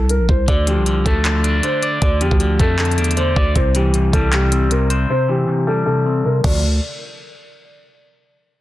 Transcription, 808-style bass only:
Already playing: C2
0.20 A#1
0.29 C2
0.48 D2
0.77 C2
1.06 D2
2.02 D2
2.21 E2
2.31 D2
2.59 F2
2.98 E2
3.36 D2
3.56 C2
4.13 C2
6.44 D2

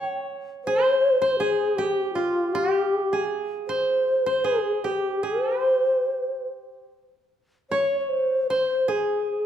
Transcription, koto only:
Already playing: C#5 G5
0.67 C5
1.22 C5
1.40 G#4
1.78 G4
2.15 F4
2.55 G4
3.13 G#4
3.69 C5
4.26 C5
4.44 G#4
4.84 G4
5.23 G#4
5.62 C5
7.71 C#5
8.50 C5
8.88 G#4

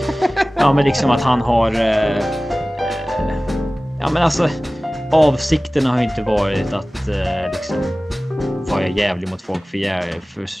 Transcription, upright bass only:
Already playing: C2
0.18 muted upright bass stroke
0.29 G1
0.87 F1
1.45 C2
1.74 A1
2.03 A#1
2.50 G#1
2.61 G1
3.19 F1
3.77 C2
4.34 A#1
4.63 D2
4.92 C2
5.21 C#2
5.50 D2
5.79 A#1
6.07 G1
6.36 G#1
6.65 A#1
6.94 C2
7.23 D2
7.52 D#2
7.81 F2
8.10 C3
8.39 A#2
8.67 G#2
8.97 G2

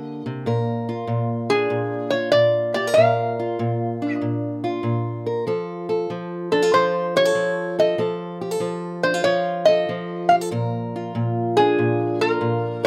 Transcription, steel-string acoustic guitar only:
Already playing: D3 A#3 G4
0.26 C3
0.46 A#2 A#4
0.89 F4
1.07 A#2
1.50 D4
1.70 A#2
2.13 F4
2.33 A#2
2.76 G4
2.87 A#4
2.97 A#2 A#4
3.39 F4
3.59 A#2
4.02 D4
4.21 A#2
4.64 F4
4.83 A#2
5.26 A#4
5.47 F3 A4
5.89 A4
6.10 F3
6.52 D4
6.62 F4
6.74 F3
7.16 G4
7.25 A4
7.35 F3
7.79 A4
7.98 F3 A4
8.41 G4
8.51 A4
8.60 F3
9.04 D4
9.14 F4
9.25 F3
9.68 A4
9.89 F3
10.31 G4
10.41 A4
10.51 A#2 A#4
10.96 F4
11.15 A#2
11.59 D4
11.78 A#2
12.21 F4
12.41 A#2

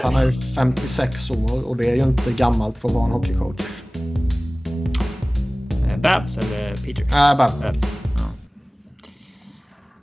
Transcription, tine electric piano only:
0.06 B1
1.83 D2
2.89 F#2
3.95 E2
4.65 E2
5.36 C2
5.71 B1
7.47 D2

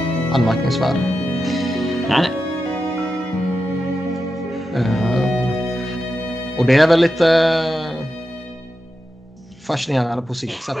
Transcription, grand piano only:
Already playing: E2
0.15 B2
0.40 D#4
0.67 G#4
0.94 F#2
1.20 C#3
1.47 C#4
1.75 F#4
2.04 E5
2.34 C#5
2.66 F#5
2.98 E6
3.33 F#2
3.68 C#3
4.05 A#3
4.44 G#4
4.81 B1
4.88 B2
4.95 B3
5.02 F#4
5.09 D#5
5.16 F#5

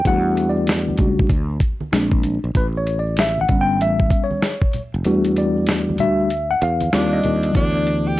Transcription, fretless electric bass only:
0.05 E2
0.99 C#2
1.29 D2
1.93 A#1
2.44 A#1
2.55 A1
3.49 G1
3.81 A1
4.94 F1
5.05 E2
5.99 D2
6.62 E2
6.94 D#2
7.25 D#2
7.55 D2

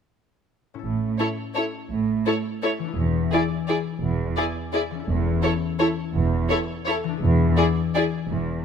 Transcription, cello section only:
0.83 A2
1.91 A2
2.97 E2
4.03 E2
5.08 E2
6.14 E2
7.22 E2
8.30 E2

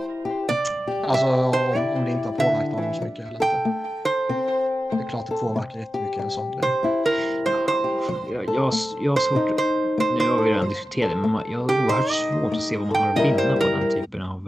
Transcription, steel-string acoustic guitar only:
Already playing: G3 E4 G4
0.25 G4
0.50 C3
0.87 G4
1.12 G3
1.75 G2 E4
2.38 D3
2.78 E3
3.02 F3
3.40 A4
3.65 A3
4.29 C3 C4
4.92 A3
5.31 A4
5.56 C3
5.94 G4
6.19 G3
6.83 G2 E4
7.46 G3
7.84 G4
8.08 F3
8.48 A4
8.72 A3
9.35 C3 D#4
9.98 A3
10.38 A4
10.62 F3
11.02 A4
11.24 A3
11.88 C3 D#4
12.52 A3
12.91 A4
13.16 C3 G3 E4 G4 A#4
13.56 G4
13.81 G3

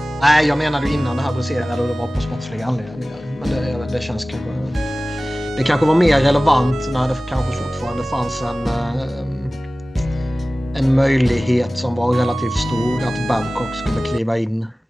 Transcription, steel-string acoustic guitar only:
Already playing: B2 D#3 F#3 B3 D#4 B4
0.41 F#3 B3 D#4 B4
0.85 B2 D#3 F#3 B3 D#4 B4
1.73 F#3 B3 D#4 B4
2.15 G#2 D#3 G#3 B3 D#4 B4
3.02 G#3 B3 D#4 B4
3.44 G#2 D#3 G#3 B3 D#4 B4
4.31 G#3 B3 D#4 B4
4.74 G#2 E3 G#3 C#4 D#4 G#4
5.61 G#3 C#4 G#4
6.05 G#2 E3 G#3 C#4 D#4 G#4
6.91 G#3 C#4 D#4 G#4
7.35 F#3 C#4 F#4 A#4
8.21 F#3 C#4 F#4 A#4
8.65 F#3 C#4 F#4 A#4
9.51 C#4 F#4 A#4
9.95 B2 D#3 F#3 B3 D#4 B4
10.81 F#3 B3 D#4 B4
11.26 B2 D#3 F#3 B3 D#4 B4
12.12 F#3 B3 D#4 B4
12.56 G#2 D#3 G#3 B3 D#4 G#4
13.44 G#3 B3 G#4
13.86 G#2 D#3 G#3 B3 D#4 G#4

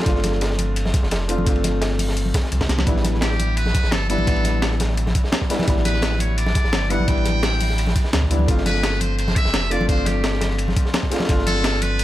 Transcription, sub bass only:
0.06 G1
1.03 G1
1.11 F1
1.38 G1
1.47 G1
2.52 C2
2.69 C2
2.87 A1
3.84 A1
3.92 G1
4.19 A1
4.27 A1
5.68 A1
6.64 A1
6.73 G1
6.99 A1
7.08 A1
8.13 D2
8.31 D2
8.48 G1
9.45 G1
9.54 F1
9.81 G1
9.89 G1
11.29 G1

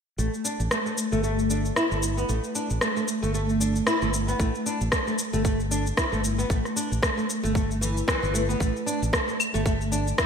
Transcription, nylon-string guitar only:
0.18 A3
0.45 D4
0.71 A3
0.86 A3
1.12 A3
1.24 A3
1.50 D4
1.76 E4
1.91 A3
2.17 B3
2.29 A3
2.55 D4
2.82 A3
2.97 A3
3.22 A3
3.34 A3
3.60 D4
3.87 E4
4.02 A3
4.28 B3
4.40 A3
4.66 D4
4.92 A3
5.07 A3
5.33 A3
5.45 A3
5.71 D4
5.97 E4
6.12 A3
6.38 B3
6.50 A3
6.76 D4
7.03 A3
7.17 A3
7.43 A3
7.55 A3
7.81 E3
8.08 E3
8.23 E3
8.34 A3
8.49 B3
8.60 A3
8.86 D4
9.13 A3
9.28 A3
9.54 A3
9.66 A3
9.92 D4
10.18 E4

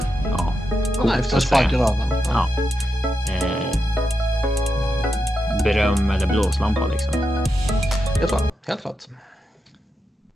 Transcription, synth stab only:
0.25 A3 G#4 E5
0.71 A3 G#4 D#5
1.32 A3 G#4 F#5
2.11 C#4 A4 E5
2.57 C#4 A4 G#5
3.04 C#4 A4 E5
3.41 C#4 A4 E5
3.97 C#4 G#4 B4 D#5
4.43 C#4 G#4 B4 C#5
5.04 C#4 G#4 B4 E5
5.83 B3 E4 D#5
6.29 B3 E4 F#5
6.76 B3 E4 D#5
7.13 B3 E4 D#5
7.69 A3 G#4 E5
8.15 A3 G#4 D#5

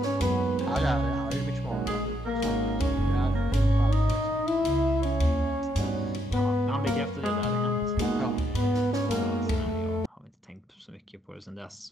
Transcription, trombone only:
0.06 C#4
0.23 B3
0.61 C#4
1.89 G#3
2.26 A#3
2.80 C#4
3.35 A#3
3.52 C#4
3.91 D#4
4.47 E4
5.05 C#4
6.34 B3
6.72 C#4
6.86 A#3
7.23 G#3
8.56 B3
8.93 C#4
9.08 A#3
9.47 A3

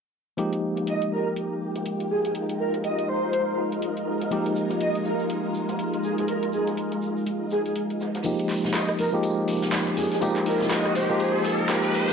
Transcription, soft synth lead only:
0.87 D#5
1.12 A#4
2.10 G#4
2.25 G#4
2.59 A#4
2.84 D#5
3.08 C5
4.81 D#5
5.05 A#4
6.04 G#4
6.18 G#4
6.28 A#4
6.53 G#4
7.51 G#4
7.66 G#4
8.74 D#5
8.99 A#4
9.97 G#4
10.12 G#4
10.46 A#4
10.71 D#5
10.95 C5

